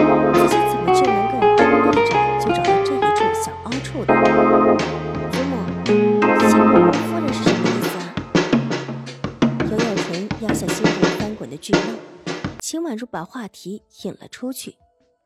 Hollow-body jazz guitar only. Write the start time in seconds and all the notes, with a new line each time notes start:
0.00 D#4
0.34 F4
0.52 G#4
0.88 F#4
1.07 G4
1.42 G#4
1.61 A4
1.97 A#4
2.14 G#4
2.49 F4
2.68 G4
3.02 G#4
3.20 A4
5.89 G#3 G#4
6.42 A3 A4
6.76 F3 F4